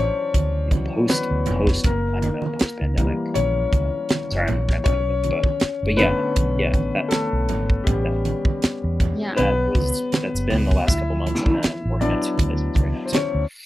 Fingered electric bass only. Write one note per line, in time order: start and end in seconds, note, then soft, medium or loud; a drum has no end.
0.35 0.72 D2 medium
0.72 0.87 C#2 medium
1.31 1.44 D2 medium
1.48 1.76 F1 medium
1.85 2.29 F#1 medium
2.61 muted fingered electric bass stroke medium
2.82 3.10 C#2 medium
3.36 3.64 A#1 medium
3.73 3.88 C#2 medium
4.32 4.45 F#1 medium
4.50 4.78 A#1 medium
4.86 5.30 B1 medium
5.63 muted fingered electric bass stroke soft
5.83 6.11 F#1 medium
6.37 6.74 B1 medium
6.74 6.89 A1 medium
7.33 7.50 B1 medium
7.50 7.78 G#1 medium
7.88 8.31 A1 medium
8.64 muted fingered electric bass stroke soft
8.84 9.12 E2 medium
9.39 9.67 B1 medium
9.75 9.91 C#2 medium
10.34 10.47 F#1 medium
10.52 10.80 C#2 medium
10.89 11.32 D2 medium
11.65 muted fingered electric bass stroke soft
11.85 12.13 A1 medium
12.39 12.67 D2 medium
12.76 12.92 C#2 medium
13.35 13.47 D2 medium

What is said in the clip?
you know, post post I don't know post pandemic. Um, sorry, I'm rambling a bit, but but yeah, yeah, that that Yeah. that was that's been the last couple months and then i'm working on two plays of right now too